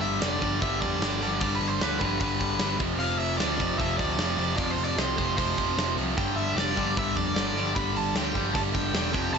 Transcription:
Already playing: G2 D3 G3
0.01 G1 E5, open hi-hat
0.21 F1 G2 D3 G3 D5, snare, open hi-hat
0.41 G1 G2 D3 G3, kick, open hi-hat
0.61 G1 G2 D3 G3 E5, kick, open hi-hat
0.80 F2 D5, kick, open hi-hat
1.01 G1 G2 D3 G3, snare, open hi-hat
1.21 G1 G2 D3 G3, open hi-hat
1.41 G1 G2 D3 G3 D5, kick, open hi-hat
1.55 B4
1.61 G1, open hi-hat
1.68 C5
1.81 D2 G2 D3 G3 B4, snare, open hi-hat
1.99 G1 G2 D3 G3 B4, kick, open hi-hat
2.20 G1 G2 D3 G3 B4, kick, open hi-hat
2.40 G1, kick, open hi-hat
2.59 G1 G2 D3 G3, snare, open hi-hat
2.79 F1 F2 C3 F3, kick, open hi-hat
2.99 F1 F2 C3 F3 F5, open hi-hat
3.19 F1 E5, open hi-hat
3.38 D2 F2 C3 F3 D5, snare, open hi-hat
3.57 F1 F2 C3 F3, kick, open hi-hat
3.77 F1 F2 C3 F3 E5, kick, open hi-hat
3.97 D2 D5, kick, open hi-hat
4.17 F1 F2 C3 F3, snare, open hi-hat
4.37 F1 F2 C3 F3, open hi-hat
4.56 F1 F2 C3 F3 D5, kick, open hi-hat
4.72 C5
4.78 F1, open hi-hat
4.84 D5
4.95 C2 F2 C3 F3 C5, snare, open hi-hat
5.17 F1 F2 C3 F3 C5, kick, open hi-hat
5.36 F1 F2 C3 F3 C5, kick, open hi-hat
5.57 F1, kick, open hi-hat
5.77 F1 F2 C3 F3, snare, open hi-hat
5.96 C2 F2 C3 F3, open hi-hat
6.16 G1 G2 D3 G3 G5, kick, open hi-hat
6.36 G1 E5, open hi-hat
6.55 F1 G2 D3 G3 D5, snare, open hi-hat
6.76 G1 G2 D3 G3, kick, open hi-hat
6.96 G1 G2 D3 G3 E5, kick, open hi-hat
7.16 F2 D5, kick, open hi-hat
7.34 G1 G2 D3 G3, snare, open hi-hat
7.53 G1 G2 D3 G3, open hi-hat
7.75 G1 G2 D3 G3 B5, kick, open hi-hat
7.94 G1 A5, open hi-hat
8.12 D2 G5, snare, open hi-hat
8.16 G2 D3 G3
8.35 G1 G2 D3 G3, kick, open hi-hat
8.54 G1 G2 D3 G3 A5, kick, open hi-hat
8.74 G1 G5, kick, open hi-hat
8.93 E1 G2 D3 G3, snare, open hi-hat
9.13 F1 F2 C3 F3, kick, open hi-hat
9.32 F1 F2 C3 F3 A5, open hi-hat

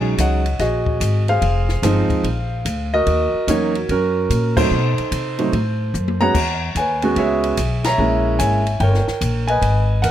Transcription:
Already playing: B1 F#3 G#3 C#4 D#4 C#5 D#5 G#5
0.18 C#2 C#5 D#5 F#5, kick, hi-hat pedal, ride
0.46 ride
0.59 A#1 F#4 G#4 D#5, kick, snare, ride
0.86 kick
1.00 G#1, kick, hi-hat pedal, ride
1.28 G#4 C5 F5, ride
1.42 F1, kick, ride
1.69 snare
1.82 G1 F3 G#3 C4 D#4, kick, snare, hi-hat pedal, ride
2.09 muted upright bass stroke, kick, ride
2.23 A#1, kick, ride
2.65 D2, kick, hi-hat pedal, ride
2.94 F#4 A#4 D#5
3.06 D#2, kick, ride
3.34 muted upright bass stroke
3.47 E2 F#3 A#3 C#4 D#4 F#4 A#4 C#5, kick, hi-hat pedal, ride
3.75 ride
3.89 F#2 C#4 F#4 A#4, kick, ride
4.30 A#2, kick, hi-hat pedal, ride
4.57 F#3 A3 C4 D#4 A4 C5, kick, crash
4.71 B2
4.98 muted upright bass stroke, ride
5.11 C3, kick, hi-hat pedal, ride
5.38 F#3 A3 C4 D#4, ride
5.52 A2, kick, ride
5.94 F#2, hi-hat pedal
6.08 high tom
6.21 G#3 B3 C#4 F#4 C#5 F#5 A#5, high tom
6.34 E2, kick, crash
6.75 D#2 B4 C#5 G#5, kick, hi-hat pedal, ride
7.02 G#3 B3 C#4 F#4, ride
7.16 C#2 G#4 C#5 E5, kick, ride
7.44 ride
7.57 B1, kick, hi-hat pedal, ride
7.84 C#5 E5 A#5, snare, ride
7.98 A#1 G#3 A#3 C#4 E4
8.39 G#1 C#5 E5 G#5, kick, hi-hat pedal, ride
8.67 ride
8.80 G1 A#4 C#5 G5, kick, ride
8.94 snare
9.08 muted upright bass stroke, snare
9.21 A#1, kick, hi-hat pedal, ride
9.47 B4 D#5 G#5, ride
9.62 G#1, kick, ride
10.02 D#2 A#4 B4 F#5, kick, hi-hat pedal, ride

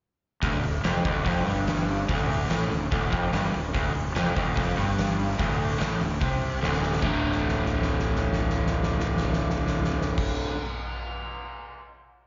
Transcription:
0.42 D1 D2, kick, open hi-hat
0.64 D1 D2, open hi-hat
0.84 F1 F2, snare, open hi-hat
1.05 D1 D2, kick, open hi-hat
1.25 F1 F2, kick, open hi-hat
1.46 G1 G2, open hi-hat
1.67 snare, open hi-hat
1.89 open hi-hat
2.09 D1 D2, kick, open hi-hat
2.30 open hi-hat
2.50 A1 A2, snare, open hi-hat
2.70 D1 D2, open hi-hat
2.92 D1 D2, kick, open hi-hat
3.11 F1 F2, kick, open hi-hat
3.33 G1 G2, snare, open hi-hat
3.54 D1 D2, open hi-hat
3.74 D1 D2, kick, open hi-hat
3.94 D1 D2, open hi-hat
4.16 F1 F2, snare, open hi-hat
4.36 D1 D2, kick, open hi-hat
4.57 F1 F2, kick, open hi-hat
4.77 G1 G2, open hi-hat
4.99 snare, open hi-hat
5.20 open hi-hat
5.30 snare
5.38 D1 D2, kick, open hi-hat
5.60 open hi-hat
5.80 A1 A2, snare, open hi-hat
6.01 D1 D2, open hi-hat
6.21 C2 C3, kick, open hi-hat
6.42 open hi-hat
6.62 D1 D2, snare
6.73 snare
6.83 snare
6.93 snare
7.01 D1 D2 A2 D3, kick, crash
7.23 floor tom
7.32 snare
7.40 floor tom
7.48 snare
7.56 floor tom
7.65 snare
7.73 floor tom
7.82 snare
7.90 floor tom
7.99 snare
8.07 floor tom
8.16 snare
8.23 floor tom
8.33 snare
8.40 floor tom
8.50 snare
8.57 floor tom
8.66 snare
8.74 floor tom
8.83 snare
8.91 floor tom
9.00 snare
9.07 floor tom
9.17 snare
9.25 floor tom
9.33 snare
9.41 floor tom
9.50 snare
9.58 floor tom
9.67 snare
9.75 floor tom
9.84 snare
9.92 floor tom
10.01 snare
10.18 kick, crash

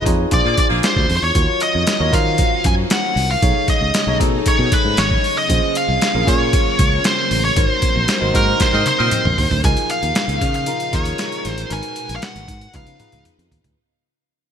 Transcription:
Already playing: D#4 F4 G#4 B4
0.05 F2 D#4 F4 G#4 C#5, kick, closed hi-hat
0.31 A#1 D4 F4 G#4 C5 D5, kick, closed hi-hat
0.45 A#2 A#3 G#4 D5
0.57 D5, kick, closed hi-hat
0.70 A#1 A#3 G#4 D5
0.83 C5, snare, closed hi-hat
0.96 D2, kick
1.10 F2, open hi-hat
1.17 C5
1.23 E2 C#5
1.35 D#2 D#3 C#4 D#4 F4 F#4 A#4 C#5, kick, closed hi-hat
1.60 D#5, closed hi-hat
1.75 F2
1.87 snare, closed hi-hat
1.99 D#2 F4 F#4 A#4 C#5
2.12 D#3 F4 F#4 A#4 C5 F5, kick, closed hi-hat
2.38 kick, closed hi-hat
2.64 F#2 G#5, kick, closed hi-hat
2.90 F#5, snare, closed hi-hat
3.16 C2, open hi-hat
3.31 F5
3.42 B1 C#3 F#3 A3 D#4 G#4 A4 C#5, kick, closed hi-hat
3.68 D#5, kick, closed hi-hat
3.81 C#2
3.94 snare, closed hi-hat
4.07 B1 D#4 G#4 A4 C#5
4.20 B2 D#4 G#4 A4 D#5, kick, closed hi-hat
4.46 C#5, muted fretless electric bass stroke, kick, closed hi-hat
4.59 B2
4.72 B4, kick, closed hi-hat
4.85 G#2
4.97 G#1 C#5, snare, closed hi-hat
5.11 kick
5.24 open hi-hat
5.38 D#5
5.48 A#1 C#3 A#3 C#4 F4 G#4 C5, kick, closed hi-hat
5.75 F5, closed hi-hat
5.88 C2
6.01 snare, closed hi-hat
6.14 A#1 C#4 F4 G#4 A#4
6.26 A#2 C#4 F4 G#4 C#5, kick, closed hi-hat
6.53 kick, closed hi-hat
6.79 C#2, kick, closed hi-hat
7.04 C5, snare, closed hi-hat
7.31 A1, open hi-hat
7.45 C#5
7.56 G#1 C3 D#4 F#4 A#4 C5 C#5, kick, closed hi-hat
7.69 C5
7.82 kick, closed hi-hat
7.96 A#1
8.08 snare, closed hi-hat
8.21 G#1 D#4 F#4 A#4 C5
8.34 G#2 D#4 F#4 A#4 C5, kick, closed hi-hat
8.60 C5, muted fretless electric bass stroke, kick, snare, closed hi-hat
8.73 G#2 C4 A#4 D#5
8.86 C5, closed hi-hat, high tom
8.99 A#2 C4 A#4 D#5
9.11 closed hi-hat, mid tom
9.25 A#1, mid tom
9.38 D#2, floor tom, open hi-hat
9.51 D2, floor tom
9.64 C#2 A#2 C#3 F3 D#4 F4 G#4 A#4 G#5, kick, closed hi-hat
9.77 closed hi-hat
9.90 F5, closed hi-hat
10.03 D#2, closed hi-hat
10.15 snare, closed hi-hat
10.28 C#2, closed hi-hat
10.41 C#3, kick, closed hi-hat
10.54 F5, closed hi-hat
10.66 D#4 F4 G#4 A#4, closed hi-hat
10.80 closed hi-hat
10.92 D#2 D#4 F4 G#4 A#4 C#5, kick, closed hi-hat
11.05 closed hi-hat
11.18 snare, closed hi-hat
11.32 closed hi-hat
11.45 A1, snare, closed hi-hat
11.49 C5
11.58 closed hi-hat
11.70 G#1 B2 G#3 D#4 F#4 A#4 B4 G#5, closed hi-hat
11.83 closed hi-hat
11.96 closed hi-hat
12.09 A#1, closed hi-hat
12.16 F5
12.22 F#5, snare, closed hi-hat
12.36 G#1, closed hi-hat
12.48 G#2, kick, closed hi-hat
12.61 closed hi-hat
12.73 C#2 C#3 F3 B3 D#4 F4 G#4 B4 F5, kick, closed hi-hat, high tom
12.87 C#3, closed hi-hat, high tom
12.99 D#4 F4 G#4 B4, closed hi-hat, mid tom
13.12 C#2, closed hi-hat, mid tom
13.25 closed hi-hat, mid tom
13.39 F2, closed hi-hat
13.51 D#2, closed hi-hat, floor tom
13.64 D2, closed hi-hat, floor tom

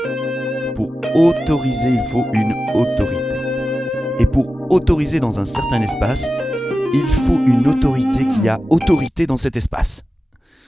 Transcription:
0.02 C3 A#3 C4 D#4 G4 C5
1.04 D#5
1.37 F5
2.36 G5
2.68 D#5
3.01 C5
3.93 C3 A#3 D4 D#4 G4
5.56 A#5
5.74 G5
5.89 F#5
6.06 F5
6.23 D#5
6.40 C5
6.53 A#4
6.71 G4
6.85 F4
7.04 D#4
7.18 C4
7.82 G#2 G3 A#3 C4 D#4
8.82 G5

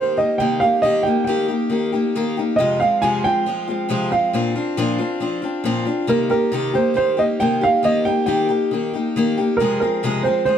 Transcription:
Already playing: D#3 A#3 D#4 C5
0.00 G4
0.17 A#3 D#4 G4 D#5
0.38 C3 D#3 A#3 D#4 G4 G5
0.60 A#3 D#4 G4 F5
0.82 D#3 A#3 D#4 G4 D#5
1.03 D#4 G4 G5
1.08 A#3
1.24 D#3 A#3 G5
1.29 D#4 G4
1.48 A#3 D#4 G4
1.70 D#3 A#3 D#4 G4
1.92 A#3 D#4 G4
2.15 D#3 A#3 D#4 G4
2.37 A#3 D#4 G4
2.56 F2 C3 F3 G#3 D#5
2.60 C4 F4
2.80 F3 G#3 C4 F4 F5
3.02 F2 C3 F3 G#3 C4 F4 G#5
3.24 F3 G#3 C4 F4 G5
3.46 F3 G#3 C4 F4
3.67 F3 G#3 C4 F4
3.89 F2 C3 F3 G#3 C4 F4
4.11 F3 G#3 C4 F4 F5
4.33 A#2 F3 C4 D4 F4
4.56 C4 D4 F4
4.77 A#2 F3 C4 D4 F4
4.99 C4 D4 F4
5.20 F3 C4 D4 F4
5.42 C4 D4 F4
5.64 A#2 F3 C4 D4 F4
5.85 C4 D4 F4
6.07 C3 D#3 A#3 D#4 G4 A#4
6.30 A#3 D#4 G4 A#4
6.52 C3 D#3 A#3 D#4 G4
6.74 A#3 D#4 G4 C5
6.94 D#3 A#3 D#4 G4 C5
7.17 A#3 D#4 G4 D#5
7.40 C3 D#3 A#3 D#4 G4 G5
7.61 A#3 D#4 G4 F5
7.83 D#3 A#3 D#4 G4 D#5
8.05 A#3 D#4 G4 G5
8.26 D#3 A#3 D#4 G4 G5
8.49 A#3 D#4 G4
8.71 D#3 A#3 D#4 G4
8.93 A#3 D#4 G4
9.16 D#3 A#3 D#4 G4
9.37 A#3 D#4 G4
9.57 F2 C3 F3 A#4
9.61 G#3 C4 G#4
9.80 G#3 C4 G#4 A#4
9.84 F3
10.03 F2 C3 F3 G#3 C4 G#4
10.23 G#3 C4 G#4 C5
10.28 F3
10.45 F3 G#3 C4 G#4 C5

